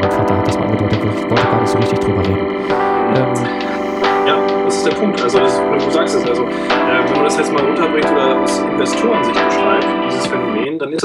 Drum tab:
HH |xxxxxx|xxxxxx|xxxxxx|xxxxxx|
CP |---x--|---x--|---x--|---x--|
BD |o----o|o----o|o-o--o|o----o|